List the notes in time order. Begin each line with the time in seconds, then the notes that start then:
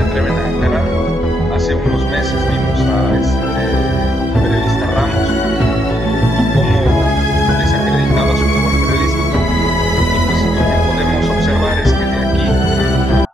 Already playing: E1 E2 E3 G#3 B3 E4 G#4 B4 E5 E6
0.00 G#4
0.14 E2 G#3, taiko low
0.29 E3 B3 D#5 B5 D#6 B6
0.45 E3 B3
0.59 E2 E3 F#4 C#5 C#6, taiko
0.77 E2
0.92 E2 E4
1.07 E3 B3
1.22 E2 E3 G#4 B4 B5
1.39 E3 B3, taiko low
1.55 E2 G#3
1.70 E2 E4
1.85 C2 C3 E3 C4 E4 G4 G5 G6, taiko
2.01 C2 C4
2.16 C2 C4
2.32 C2 E3, taiko low
2.48 C2 C3, taiko
2.63 C2 E3, taiko low
2.79 C3 G3 F#5 F#6
2.95 C3 G3
3.09 C2 C3 E4 G5 G6, taiko
3.26 C2
3.42 C2 C4 A4 E6
3.57 C3 G3
3.73 C2 C3 G4
3.88 C3 G3, taiko low
4.04 C2 E3
4.19 C2 C4
4.33 A1 A2 A3 C#4 F#4 E5 A5 A6, taiko
4.51 A2 A4
4.66 A2 A4
4.82 A2 C#4, taiko low
4.97 A2 A3 E4 F#5 F#6, taiko
5.13 A2 C#4, taiko low
5.28 A3 E4 F#4 F#6
5.44 A3 E4
5.60 A2 A3 E5 E6, taiko
5.75 A2
5.91 A2 A4 A5 A6
6.06 A3 E4
6.22 A2 A3 E4, taiko low-mid
6.38 A3 E4, taiko high
6.54 A2 C#4 F#4, taiko mid
6.69 A2 A4, taiko low
6.84 C#2 C#3 E3 G#3 E4 G#4 G#5 G#6, taiko
7.01 C#2 C#4
7.17 C#2 C#4
7.32 C#2 E3, taiko low
7.48 C#2 C#3 E4 F#6, taiko
7.63 C#2 E3, taiko low
7.78 C#3 G#3 F#4
7.93 C#3 G#3
8.09 C#2 C#3 G#3 E4 G#4 C#6 C#7, taiko
8.26 C#2
8.41 C#2 C#4
8.57 C#3 G#3
8.72 C#2 C#3 E4
8.88 C#3 G#3, taiko low
9.03 C#2 E3
9.19 C#2 C#4
9.34 E1 E2 E3 G#3 E4 G#4 E5 B5 B6, taiko
9.50 E2 E4
9.66 E2 E4
9.81 E2 G#3, taiko low
9.97 E2 E3 B4, taiko
10.13 E2 G#3, taiko low
10.28 E3 B3 G#4 B6
10.44 E3 B3
10.57 E2 E3 G#3 E4 G#5 G#6, taiko
10.77 E2
10.91 E2 E4
11.06 E3 B3
11.22 E2 E3 G#5 G#6
11.37 E3 B3, taiko low
11.52 E2 G#3 A5 A6
11.68 E2 E4
11.84 C2 C3 E3 G3 E4 G4 G5 G6, taiko
12.00 C2 C4
12.16 C2 C4 E4
12.32 C2 E3, taiko low
12.47 C2 C3 A4 F#5 F#6, taiko
12.62 C2 E3, taiko low
12.78 C3 G3 G4 A6
12.93 C3 G3
13.09 C2 C3 G3 E4 G5 G6, taiko